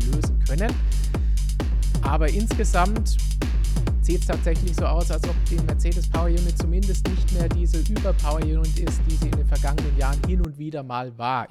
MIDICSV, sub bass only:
0, 0, Header, 1, 2, 480
1, 0, Start_track
1, 0, Tempo, 454545
1, 1209, Time_signature, 4, 2, 24, 8
1, 11030, End_track
2, 0, Start_track
2, 0, Title_t, "Sub bass"
2, 0, Program_c, 0, 38
2, 10, Note_on_c, 0, 31, 97
2, 130, Note_off_c, 0, 31, 0
2, 137, Note_on_c, 0, 31, 80
2, 247, Note_off_c, 0, 31, 0
2, 377, Note_on_c, 0, 31, 80
2, 483, Note_off_c, 0, 31, 0
2, 490, Note_on_c, 0, 31, 97
2, 610, Note_off_c, 0, 31, 0
2, 616, Note_on_c, 0, 31, 88
2, 727, Note_off_c, 0, 31, 0
2, 856, Note_on_c, 0, 31, 80
2, 963, Note_off_c, 0, 31, 0
2, 969, Note_on_c, 0, 31, 97
2, 1089, Note_off_c, 0, 31, 0
2, 1096, Note_on_c, 0, 31, 85
2, 1207, Note_off_c, 0, 31, 0
2, 1336, Note_on_c, 0, 31, 78
2, 1442, Note_off_c, 0, 31, 0
2, 1449, Note_on_c, 0, 31, 102
2, 1569, Note_off_c, 0, 31, 0
2, 1575, Note_on_c, 0, 31, 80
2, 1687, Note_off_c, 0, 31, 0
2, 1815, Note_on_c, 0, 31, 80
2, 1922, Note_off_c, 0, 31, 0
2, 1928, Note_on_c, 0, 31, 102
2, 2049, Note_off_c, 0, 31, 0
2, 2055, Note_on_c, 0, 31, 83
2, 2167, Note_off_c, 0, 31, 0
2, 2295, Note_on_c, 0, 31, 79
2, 2401, Note_off_c, 0, 31, 0
2, 2408, Note_on_c, 0, 31, 102
2, 2529, Note_off_c, 0, 31, 0
2, 2535, Note_on_c, 0, 31, 83
2, 2646, Note_off_c, 0, 31, 0
2, 2775, Note_on_c, 0, 31, 80
2, 2882, Note_off_c, 0, 31, 0
2, 2888, Note_on_c, 0, 31, 97
2, 3009, Note_off_c, 0, 31, 0
2, 3015, Note_on_c, 0, 31, 84
2, 3126, Note_off_c, 0, 31, 0
2, 3255, Note_on_c, 0, 31, 80
2, 3362, Note_off_c, 0, 31, 0
2, 3368, Note_on_c, 0, 31, 102
2, 3489, Note_off_c, 0, 31, 0
2, 3495, Note_on_c, 0, 31, 79
2, 3607, Note_off_c, 0, 31, 0
2, 3736, Note_on_c, 0, 31, 80
2, 3843, Note_off_c, 0, 31, 0
2, 3849, Note_on_c, 0, 31, 104
2, 3969, Note_off_c, 0, 31, 0
2, 3976, Note_on_c, 0, 31, 78
2, 4087, Note_off_c, 0, 31, 0
2, 4216, Note_on_c, 0, 31, 78
2, 4323, Note_off_c, 0, 31, 0
2, 4329, Note_on_c, 0, 31, 97
2, 4449, Note_off_c, 0, 31, 0
2, 4456, Note_on_c, 0, 31, 88
2, 4567, Note_off_c, 0, 31, 0
2, 4696, Note_on_c, 0, 31, 74
2, 4803, Note_off_c, 0, 31, 0
2, 4809, Note_on_c, 0, 31, 96
2, 4930, Note_off_c, 0, 31, 0
2, 4936, Note_on_c, 0, 31, 87
2, 5047, Note_off_c, 0, 31, 0
2, 5177, Note_on_c, 0, 31, 80
2, 5283, Note_off_c, 0, 31, 0
2, 5289, Note_on_c, 0, 31, 104
2, 5410, Note_off_c, 0, 31, 0
2, 5417, Note_on_c, 0, 31, 85
2, 5527, Note_off_c, 0, 31, 0
2, 5656, Note_on_c, 0, 31, 79
2, 5763, Note_off_c, 0, 31, 0
2, 5769, Note_on_c, 0, 31, 99
2, 5891, Note_off_c, 0, 31, 0
2, 5897, Note_on_c, 0, 31, 79
2, 6007, Note_off_c, 0, 31, 0
2, 6136, Note_on_c, 0, 31, 82
2, 6243, Note_off_c, 0, 31, 0
2, 6250, Note_on_c, 0, 31, 103
2, 6370, Note_off_c, 0, 31, 0
2, 6377, Note_on_c, 0, 31, 85
2, 6487, Note_off_c, 0, 31, 0
2, 6616, Note_on_c, 0, 31, 79
2, 6723, Note_off_c, 0, 31, 0
2, 6729, Note_on_c, 0, 31, 98
2, 6849, Note_off_c, 0, 31, 0
2, 6856, Note_on_c, 0, 31, 83
2, 6967, Note_off_c, 0, 31, 0
2, 7096, Note_on_c, 0, 31, 76
2, 7203, Note_off_c, 0, 31, 0
2, 7209, Note_on_c, 0, 31, 103
2, 7329, Note_off_c, 0, 31, 0
2, 7335, Note_on_c, 0, 31, 83
2, 7446, Note_off_c, 0, 31, 0
2, 7576, Note_on_c, 0, 31, 77
2, 7682, Note_off_c, 0, 31, 0
2, 7689, Note_on_c, 0, 31, 98
2, 7810, Note_off_c, 0, 31, 0
2, 7816, Note_on_c, 0, 31, 80
2, 7927, Note_off_c, 0, 31, 0
2, 8056, Note_on_c, 0, 31, 78
2, 8163, Note_off_c, 0, 31, 0
2, 8169, Note_on_c, 0, 31, 100
2, 8289, Note_off_c, 0, 31, 0
2, 8296, Note_on_c, 0, 31, 89
2, 8407, Note_off_c, 0, 31, 0
2, 8536, Note_on_c, 0, 31, 79
2, 8643, Note_off_c, 0, 31, 0
2, 8650, Note_on_c, 0, 31, 98
2, 8770, Note_off_c, 0, 31, 0
2, 8776, Note_on_c, 0, 31, 81
2, 8887, Note_off_c, 0, 31, 0
2, 9017, Note_on_c, 0, 31, 82
2, 9123, Note_off_c, 0, 31, 0
2, 9129, Note_on_c, 0, 31, 104
2, 9249, Note_off_c, 0, 31, 0
2, 9256, Note_on_c, 0, 31, 86
2, 9367, Note_off_c, 0, 31, 0
2, 9496, Note_on_c, 0, 31, 78
2, 9603, Note_off_c, 0, 31, 0
2, 9609, Note_on_c, 0, 31, 103
2, 9731, Note_off_c, 0, 31, 0
2, 9737, Note_on_c, 0, 31, 78
2, 9847, Note_off_c, 0, 31, 0
2, 9976, Note_on_c, 0, 31, 79
2, 10083, Note_off_c, 0, 31, 0
2, 10089, Note_on_c, 0, 31, 104
2, 10210, Note_off_c, 0, 31, 0
2, 10216, Note_on_c, 0, 31, 86
2, 10327, Note_off_c, 0, 31, 0
2, 10456, Note_on_c, 0, 31, 81
2, 10563, Note_off_c, 0, 31, 0
2, 10569, Note_on_c, 0, 31, 100
2, 10690, Note_off_c, 0, 31, 0
2, 10697, Note_on_c, 0, 31, 84
2, 10807, Note_off_c, 0, 31, 0
2, 10937, Note_on_c, 0, 31, 80
2, 11030, Note_off_c, 0, 31, 0
2, 11030, End_track
0, 0, End_of_file